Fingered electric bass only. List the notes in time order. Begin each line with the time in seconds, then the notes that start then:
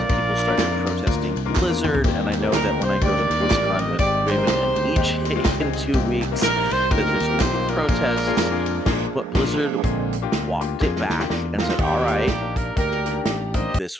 0.10 A#1
0.58 F2
1.07 D2
1.35 C2
1.56 E2
2.05 D#2
2.53 D2
2.81 C2
3.02 D2
3.30 D#2
3.51 A1
3.99 G#1
4.48 C2
4.76 D2
4.96 D#2
5.45 C#2
5.94 C2
6.43 A#1
6.71 C2
6.91 D2
7.21 D#2
7.40 B1
7.89 A#1
8.37 F2
8.86 A#1
9.35 A#1
9.84 A#1
10.33 D2
10.81 F2
11.10 D#2
11.30 E2
11.79 D#2
12.28 A#1
12.77 D2
13.25 A1
13.74 G#1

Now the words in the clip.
people started protesting Blizzard. And I know that when I go to BlizzCon with Raven and EJ in two weeks, that there's going to be protests. But Blizzard walked it back and said, All right, this